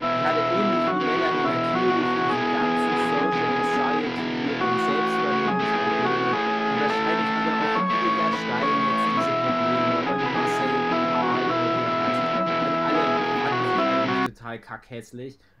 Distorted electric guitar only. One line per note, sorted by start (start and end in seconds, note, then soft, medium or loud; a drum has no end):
0.00 0.28 E2 medium
0.00 0.29 B2 medium
0.00 0.31 E3 medium
0.29 0.56 E2 medium
0.29 0.57 B2 medium
0.29 0.59 E3 medium
0.56 0.86 E2 medium
0.56 0.72 B2 loud
0.56 0.71 E3 medium
0.71 0.86 B2 medium
0.71 0.87 E3 medium
0.86 muted distorted electric guitar stroke soft
1.00 1.15 B2 medium
1.00 1.17 E3 medium
1.15 1.43 E2 medium
1.15 1.31 B2 medium
1.15 1.30 E3 medium
1.30 1.45 B2 medium
1.30 1.47 E3 medium
1.44 1.71 E2 medium
1.44 1.73 B2 medium
1.44 1.75 E3 medium
1.72 2.16 E2 medium
1.72 1.89 B2 loud
1.72 1.87 E3 loud
1.88 2.18 B2 medium
1.88 2.15 E3 medium
2.16 2.30 B2 medium
2.16 2.32 E3 medium
2.30 2.58 E2 medium
2.30 2.60 B2 medium
2.30 2.62 E3 medium
2.59 2.87 E2 medium
2.59 2.88 B2 medium
2.59 2.91 E3 medium
2.88 3.17 E2 medium
2.88 3.05 B2 loud
2.88 3.02 E3 loud
3.03 3.17 B2 medium
3.03 3.18 E3 medium
3.18 muted distorted electric guitar stroke soft
3.32 3.48 B2 medium
3.32 3.50 E3 medium
3.47 3.73 E2 medium
3.47 3.62 B2 medium
3.47 3.60 E3 medium
3.61 3.75 B2 medium
3.61 3.77 E3 medium
3.74 4.02 E2 medium
3.74 4.03 B2 medium
3.74 4.06 E3 medium
4.03 4.46 E2 medium
4.03 4.19 B2 medium
4.03 4.17 E3 loud
4.18 4.47 B2 soft
4.18 4.45 E3 medium
4.46 4.60 B2 medium
4.46 4.62 E3 medium
4.61 4.88 A2 medium
4.61 4.90 E3 medium
4.61 4.91 A3 medium
4.89 5.18 A2 medium
4.89 5.19 E3 medium
4.89 5.21 A3 medium
5.18 5.46 A2 medium
5.18 5.34 E3 medium
5.18 5.31 A3 loud
5.31 5.46 E3 medium
5.31 5.46 A3 medium
5.46 muted distorted electric guitar stroke soft
5.59 5.75 E3 medium
5.59 5.75 A3 medium
5.73 6.02 A2 medium
5.73 5.90 E3 medium
5.73 5.86 A3 medium
5.88 6.04 E3 medium
5.88 6.04 A3 medium
6.03 6.31 A2 medium
6.03 6.33 E3 medium
6.03 6.34 A3 medium
6.32 6.75 A2 medium
6.32 6.49 E3 loud
6.32 6.45 A3 loud
6.46 6.78 E3 medium
6.46 6.74 A3 medium
6.75 6.91 E3 medium
6.75 6.91 A3 medium
6.90 7.17 A2 medium
6.90 7.19 E3 medium
6.90 7.20 A3 loud
7.19 7.46 A2 medium
7.19 7.48 E3 medium
7.19 7.48 A3 medium
7.47 7.75 A2 medium
7.47 7.63 E3 medium
7.47 7.60 A3 loud
7.61 7.77 E3 medium
7.61 7.76 A3 medium
7.76 muted distorted electric guitar stroke soft
7.89 8.06 E3 medium
7.89 8.06 A3 medium
8.04 8.32 A2 medium
8.04 8.20 E3 medium
8.04 8.17 A3 medium
8.19 8.34 E3 medium
8.19 8.34 A3 medium
8.33 8.60 A2 medium
8.33 8.62 E3 medium
8.33 8.63 A3 medium
8.62 9.05 A2 medium
8.62 8.79 E3 loud
8.62 8.75 A3 loud
8.76 9.07 E3 medium
8.76 9.04 A3 medium
9.05 9.22 E3 medium
9.05 9.17 A3 medium
9.19 9.46 E2 medium
9.19 9.48 B2 medium
9.19 9.49 E3 medium
9.47 9.75 E2 medium
9.47 9.75 B2 medium
9.47 9.77 E3 medium
9.75 10.05 E2 medium
9.75 9.92 B2 medium
9.75 9.89 E3 loud
9.90 10.05 B2 medium
9.90 10.06 E3 medium
10.05 muted distorted electric guitar stroke soft
10.19 10.34 B2 medium
10.19 10.36 E3 medium
10.33 10.60 E2 medium
10.33 10.48 B2 medium
10.33 10.46 E3 medium
10.46 10.62 B2 medium
10.46 10.64 E3 medium
10.61 10.87 E2 medium
10.61 10.89 B2 medium
10.61 10.91 E3 medium
10.89 11.33 E2 medium
10.89 11.04 B2 loud
10.89 11.03 E3 loud
11.03 11.34 B2 medium
11.03 11.32 E3 medium
11.33 11.46 B2 medium
11.33 11.48 E3 medium
11.46 11.74 E2 medium
11.46 11.76 B2 loud
11.46 11.77 E3 medium
11.75 12.03 E2 medium
11.75 12.05 B2 medium
11.75 12.06 E3 medium
12.04 12.32 E2 medium
12.04 12.21 B2 medium
12.04 12.17 E3 medium
12.19 12.33 B2 medium
12.19 12.33 E3 medium
12.34 muted distorted electric guitar stroke soft
12.46 12.61 B2 medium
12.46 12.62 E3 medium
12.60 12.89 E2 medium
12.60 12.76 B2 medium
12.60 12.74 E3 medium
12.75 12.91 B2 medium
12.75 12.92 E3 medium
12.90 13.17 E2 medium
12.90 13.19 B2 medium
12.90 13.20 E3 medium
13.18 13.62 E2 medium
13.18 13.35 B2 loud
13.18 13.33 E3 loud
13.34 13.64 B2 medium
13.34 13.61 E3 medium
13.62 13.76 B2 medium
13.62 13.75 E3 medium
13.76 14.04 C3 medium
13.76 14.05 G3 loud
13.76 14.06 C4 loud
14.05 14.26 C3 medium
14.05 14.26 G3 medium
14.05 14.26 C4 loud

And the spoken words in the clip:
Ich hatte ähnlich wie Melanie natürlich diese ganzen Social Anxiety und Selbstwahrnehmungsprobleme. Und wahrscheinlich hatte auch die Inga Steinmetz diese Probleme und Marcel Pahl oder wie er heißt. Und alle fanden sich eigentlich total kackhässlich.